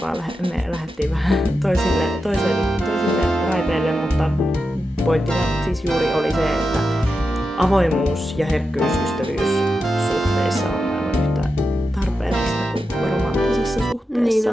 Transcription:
0.13 snare
0.28 snare
0.43 snare
0.58 kick, hi-hat pedal
0.73 snare
0.87 snare
1.01 C2, kick, ride
1.30 E3 A3 D4 G4, snare
1.45 D2, kick, hi-hat pedal, ride
1.74 E3 G3 A#3 G4 C5 E5 A#5, muted upright bass stroke, kick, crash
1.89 E2 E3 A3 D4 G4
2.34 G2 A#3 E4 G4 A#4 C5 G5, kick, snare, hi-hat pedal, ride
2.63 kick, ride
2.78 F2 A3 C4 D#4 F4 A4 C5 F5, kick, ride
3.06 G3 C4 F4 A4, snare
3.20 E2 C4 D#4 F4 A4, kick, hi-hat pedal, ride
3.51 A3 C4 D#4 F4 A4 D#5, ride
3.66 D#2, kick
4.10 D2, kick, hi-hat pedal, ride
4.38 E3 A3 D4 G4
4.54 C2 G3 C4 E4 A#4, kick, ride
4.98 A#1 D3 G3 C4 F4, kick, hi-hat pedal, ride
5.26 E3 G3 A#3 C4 E4 G4 C5 E5 A#5, ride
5.42 G1, kick, ride
5.71 muted upright bass stroke, kick
5.86 F1 A#3 E4 G4 A#4 C5 G5, kick, hi-hat pedal, ride
6.15 muted upright bass stroke
6.30 G1 G3 A#3 C4 E4 G4 A#4 E5, kick, ride
6.58 G3 C4 E4 A#4, snare
6.74 A1, kick, hi-hat pedal, ride
7.03 G3 A#3 C4 D4 G4 A#4 D5, kick, crash
7.18 A#1
7.47 muted upright bass stroke
7.62 C2, kick, hi-hat pedal, ride
7.90 F3 G3 C4 D#4 F4 A4, muted upright bass stroke, ride
8.06 F2, kick, ride
8.20 D#2
8.35 C2
8.49 D#2, kick, hi-hat pedal, ride
8.77 C3 D#3 F3 A3 A#3 C4 D#4 F4 G4 A4 C5 D#5 A5, ride
8.93 F2, kick, ride
9.22 snare
9.37 G2 C4 D#4 F4 G4 C5 D#5 G5, kick, hi-hat pedal, ride
9.67 ride
9.81 A2 A3 C4 D#4 F4 A4 C5 F5, kick, ride
10.11 muted upright bass stroke, ride
10.25 G2, kick, hi-hat pedal
10.54 F3 A3 C4 D#4 F4 A4 D#5, snare, ride
10.69 F2
11.13 D2 G3 C4 F4 A4, kick, snare, hi-hat pedal, ride
11.43 kick, ride
11.57 C2 E3 A3 D4 G4, kick, ride
12.01 A#1, kick, hi-hat pedal, ride
12.30 E3 G3 A#3 G4 C5 E5 A#5, snare
12.46 A1, kick, ride
12.75 snare
12.89 G1 G3 A#3 C4 E4 G4 A#4 C5 G5, kick, hi-hat pedal, ride
13.19 kick, ride
13.34 E1 E3 G3 A3 B3 D4 E4 G4 B4 D5 G5, kick, ride
13.49 snare
13.64 snare
13.78 B1 D3 G3 B3 G4 D5 E5 B5, kick, hi-hat pedal, ride

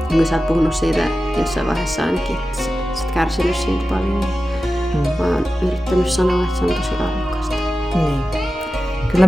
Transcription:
0.10 F#1 D#4 F#4
0.72 F#1
0.93 D#4 G#4
1.34 F4
1.55 F#4
1.75 D#4 A#4
2.16 F1 C#4
2.58 C4 F#4
2.98 G#1
3.39 A#1 C#4 F4
4.22 C#4
4.62 A#1 F4
5.04 D#4
5.45 A#1 C#4
5.86 C4
6.30 F#4
6.68 G#1 D#4 F#4
7.28 G#1 F4
7.51 D#4 G#4
7.91 F4
8.32 D#4 A#4
8.73 F#1 C#4
9.15 C4 A#4

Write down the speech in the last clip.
kun sä oot puhunut siitä jossain vaiheessa ainakin, että sä, sä oot kärsinyt siitä paljon ja Mm. mä oon yrittänyt sanoa, että se on tosi arvokasta. Niin. Kyllä